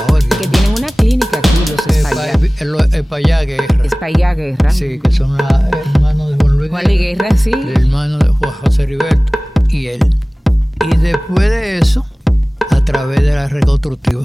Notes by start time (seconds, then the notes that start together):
0.09 kick, closed hi-hat
0.21 open hi-hat
0.31 cross-stick, snare, open hi-hat
0.43 closed hi-hat
0.54 kick, snare, closed hi-hat
0.66 closed hi-hat
0.76 open hi-hat
0.88 closed hi-hat
0.99 kick, closed hi-hat
1.11 closed hi-hat
1.22 cross-stick, open hi-hat
1.33 cross-stick, closed hi-hat
1.44 kick, snare, closed hi-hat
1.56 closed hi-hat
1.67 open hi-hat
1.79 cross-stick, closed hi-hat
1.89 kick, crash
2.12 cross-stick
2.34 kick
2.79 kick
3.25 kick
3.59 cross-stick
3.70 kick
3.92 cross-stick
4.15 kick
4.60 kick
5.05 kick
5.39 cross-stick
5.50 kick
5.73 cross-stick
5.95 kick
6.40 kick
6.85 kick
7.20 cross-stick
7.31 kick
7.53 cross-stick
7.76 kick
8.21 kick
8.43 cross-stick
8.66 kick
9.00 cross-stick
9.11 kick
9.34 cross-stick
9.56 kick
10.01 kick
10.46 kick
10.81 cross-stick
10.91 kick
11.14 cross-stick
11.37 kick
11.82 kick
12.27 kick
12.61 cross-stick
12.72 kick
12.95 cross-stick
13.17 kick
13.62 kick
14.07 kick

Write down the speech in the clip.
ahora. Que tienen una clínica aquí, los Espaillá. Espaillá Guerra. Espaillá Guerra. Sí, que son hermanos de Juan Luis Juan Luis Guerra, sí. el hermano de Juan José Riberto y él. Y después de eso, a través de la reconstructiva,